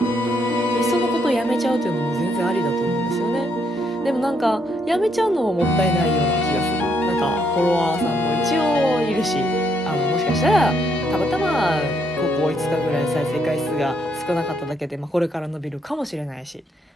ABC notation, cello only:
X:1
M:12/8
L:1/16
Q:3/8=51
K:Ebm
V:1 name="Cello" clef=bass
C6 B,12 z6 | G,2 F,2 G,2 A, B, A, F, G,2 F,4 E,2 G,4 F,2 | E,4 C,2 E,4 D,2 C,8- C,2 z2 |]